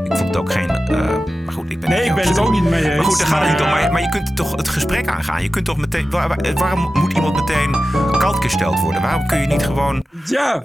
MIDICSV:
0, 0, Header, 1, 3, 480
1, 0, Start_track
1, 0, Key_signature, 2, "minor"
1, 0, Tempo, 392157
1, 110, Time_signature, 4, 2, 24, 8
1, 12261, End_track
2, 0, Start_track
2, 0, Title_t, "Grand piano"
2, 0, Program_c, 0, 0
2, 125, Note_on_c, 0, 57, 56
2, 130, Note_on_c, 0, 60, 52
2, 137, Note_on_c, 0, 64, 59
2, 137, Note_on_c, 0, 76, 100
2, 357, Note_off_c, 0, 76, 0
2, 370, Note_on_c, 0, 69, 71
2, 438, Note_off_c, 0, 57, 0
2, 441, Note_off_c, 0, 60, 0
2, 444, Note_off_c, 0, 64, 0
2, 594, Note_off_c, 0, 69, 0
2, 616, Note_on_c, 0, 72, 81
2, 837, Note_off_c, 0, 72, 0
2, 851, Note_on_c, 0, 76, 94
2, 1075, Note_off_c, 0, 76, 0
2, 1084, Note_on_c, 0, 57, 57
2, 1094, Note_on_c, 0, 61, 52
2, 1100, Note_on_c, 0, 63, 65
2, 1100, Note_on_c, 0, 75, 84
2, 1320, Note_off_c, 0, 75, 0
2, 1331, Note_on_c, 0, 69, 93
2, 1398, Note_off_c, 0, 57, 0
2, 1403, Note_off_c, 0, 61, 0
2, 1406, Note_off_c, 0, 63, 0
2, 1470, Note_off_c, 0, 69, 0
2, 2288, Note_on_c, 0, 78, 100
2, 2459, Note_off_c, 0, 78, 0
2, 2477, Note_on_c, 0, 78, 59
2, 2508, Note_off_c, 0, 78, 0
2, 2531, Note_on_c, 0, 79, 88
2, 2756, Note_off_c, 0, 79, 0
2, 2760, Note_on_c, 0, 55, 60
2, 2767, Note_on_c, 0, 62, 52
2, 2772, Note_on_c, 0, 82, 96
2, 2776, Note_on_c, 0, 66, 62
2, 2996, Note_off_c, 0, 82, 0
2, 3013, Note_on_c, 0, 83, 101
2, 3237, Note_off_c, 0, 83, 0
2, 3252, Note_on_c, 0, 74, 70
2, 3476, Note_off_c, 0, 74, 0
2, 3488, Note_on_c, 0, 78, 87
2, 3715, Note_off_c, 0, 78, 0
2, 3722, Note_on_c, 0, 83, 109
2, 3909, Note_off_c, 0, 55, 0
2, 3913, Note_off_c, 0, 62, 0
2, 3917, Note_off_c, 0, 66, 0
2, 3952, Note_off_c, 0, 83, 0
2, 3964, Note_on_c, 0, 82, 93
2, 4193, Note_off_c, 0, 82, 0
2, 4194, Note_on_c, 0, 55, 58
2, 4202, Note_on_c, 0, 61, 52
2, 4203, Note_on_c, 0, 81, 102
2, 4209, Note_on_c, 0, 65, 63
2, 4432, Note_off_c, 0, 81, 0
2, 4448, Note_on_c, 0, 79, 90
2, 4675, Note_off_c, 0, 79, 0
2, 4683, Note_on_c, 0, 77, 91
2, 4879, Note_off_c, 0, 55, 0
2, 4883, Note_off_c, 0, 61, 0
2, 4887, Note_off_c, 0, 65, 0
2, 4912, Note_off_c, 0, 77, 0
2, 4925, Note_on_c, 0, 79, 87
2, 5392, Note_on_c, 0, 55, 47
2, 5396, Note_on_c, 0, 61, 46
2, 5403, Note_on_c, 0, 65, 54
2, 5609, Note_off_c, 0, 55, 0
2, 5612, Note_off_c, 0, 61, 0
2, 5616, Note_off_c, 0, 65, 0
2, 5832, Note_off_c, 0, 79, 0
2, 5875, Note_on_c, 0, 54, 57
2, 5879, Note_on_c, 0, 61, 52
2, 5887, Note_on_c, 0, 64, 62
2, 6194, Note_off_c, 0, 54, 0
2, 6197, Note_off_c, 0, 61, 0
2, 6201, Note_off_c, 0, 64, 0
2, 7793, Note_on_c, 0, 55, 57
2, 7802, Note_on_c, 0, 59, 52
2, 7809, Note_on_c, 0, 64, 59
2, 8038, Note_on_c, 0, 81, 97
2, 8269, Note_off_c, 0, 81, 0
2, 8283, Note_on_c, 0, 83, 90
2, 8512, Note_off_c, 0, 83, 0
2, 8514, Note_on_c, 0, 84, 116
2, 8706, Note_off_c, 0, 55, 0
2, 8710, Note_off_c, 0, 59, 0
2, 8714, Note_off_c, 0, 64, 0
2, 8747, Note_off_c, 0, 84, 0
2, 8750, Note_on_c, 0, 52, 57
2, 8756, Note_on_c, 0, 58, 54
2, 8760, Note_on_c, 0, 82, 96
2, 8765, Note_on_c, 0, 62, 68
2, 8990, Note_off_c, 0, 82, 0
2, 8995, Note_on_c, 0, 83, 102
2, 9227, Note_off_c, 0, 83, 0
2, 9239, Note_on_c, 0, 85, 98
2, 9436, Note_off_c, 0, 52, 0
2, 9438, Note_off_c, 0, 58, 0
2, 9443, Note_off_c, 0, 62, 0
2, 9469, Note_off_c, 0, 85, 0
2, 9472, Note_on_c, 0, 86, 121
2, 9705, Note_off_c, 0, 86, 0
2, 9714, Note_on_c, 0, 50, 60
2, 9718, Note_on_c, 0, 52, 52
2, 9723, Note_on_c, 0, 57, 53
2, 9727, Note_on_c, 0, 85, 99
2, 9730, Note_on_c, 0, 61, 69
2, 9891, Note_off_c, 0, 85, 0
2, 9910, Note_on_c, 0, 85, 91
2, 9941, Note_off_c, 0, 85, 0
2, 9964, Note_on_c, 0, 86, 125
2, 10191, Note_off_c, 0, 86, 0
2, 10204, Note_on_c, 0, 83, 91
2, 10397, Note_off_c, 0, 50, 0
2, 10399, Note_off_c, 0, 52, 0
2, 10402, Note_off_c, 0, 57, 0
2, 10405, Note_off_c, 0, 61, 0
2, 10431, Note_off_c, 0, 83, 0
2, 10446, Note_on_c, 0, 80, 97
2, 10672, Note_off_c, 0, 80, 0
2, 10685, Note_on_c, 0, 81, 104
2, 10911, Note_off_c, 0, 81, 0
2, 10921, Note_on_c, 0, 79, 97
2, 11149, Note_off_c, 0, 79, 0
2, 11164, Note_on_c, 0, 78, 88
2, 11390, Note_off_c, 0, 78, 0
2, 11408, Note_on_c, 0, 76, 92
2, 11632, Note_off_c, 0, 76, 0
2, 11633, Note_on_c, 0, 50, 62
2, 11637, Note_on_c, 0, 52, 52
2, 11639, Note_on_c, 0, 57, 54
2, 11641, Note_on_c, 0, 74, 88
2, 11645, Note_on_c, 0, 49, 66
2, 12082, Note_off_c, 0, 74, 0
2, 12261, Note_off_c, 0, 49, 0
2, 12261, Note_off_c, 0, 50, 0
2, 12261, Note_off_c, 0, 52, 0
2, 12261, Note_off_c, 0, 57, 0
2, 12261, End_track
3, 0, Start_track
3, 0, Title_t, "Fingered electric bass"
3, 0, Program_c, 1, 33
3, 0, Note_on_c, 1, 42, 89
3, 761, Note_off_c, 1, 42, 0
3, 837, Note_on_c, 1, 35, 97
3, 1282, Note_off_c, 1, 35, 0
3, 1312, Note_on_c, 1, 39, 75
3, 1536, Note_off_c, 1, 39, 0
3, 1552, Note_on_c, 1, 40, 95
3, 2681, Note_off_c, 1, 40, 0
3, 2747, Note_on_c, 1, 35, 97
3, 3422, Note_off_c, 1, 35, 0
3, 3470, Note_on_c, 1, 39, 89
3, 4600, Note_off_c, 1, 39, 0
3, 4671, Note_on_c, 1, 34, 89
3, 5120, Note_off_c, 1, 34, 0
3, 5155, Note_on_c, 1, 36, 72
3, 5378, Note_off_c, 1, 36, 0
3, 5397, Note_on_c, 1, 38, 95
3, 6523, Note_off_c, 1, 38, 0
3, 6594, Note_on_c, 1, 33, 94
3, 7266, Note_off_c, 1, 33, 0
3, 7306, Note_on_c, 1, 37, 91
3, 8437, Note_off_c, 1, 37, 0
3, 8514, Note_on_c, 1, 42, 97
3, 8960, Note_off_c, 1, 42, 0
3, 8991, Note_on_c, 1, 37, 72
3, 9216, Note_off_c, 1, 37, 0
3, 9231, Note_on_c, 1, 35, 95
3, 10358, Note_off_c, 1, 35, 0
3, 10438, Note_on_c, 1, 42, 102
3, 11105, Note_off_c, 1, 42, 0
3, 11152, Note_on_c, 1, 35, 93
3, 12261, Note_off_c, 1, 35, 0
3, 12261, End_track
0, 0, End_of_file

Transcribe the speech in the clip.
Ik vond het ook geen, uh, maar goed, ik ben Nee, ik ben het ook niet mee eens. Maar goed, daar gaat het niet om. Maar, maar je kunt toch het gesprek aangaan. Je kunt toch meteen, waar, waar, waarom moet iemand meteen kalt gesteld worden? Waarom kun je niet gewoon ja.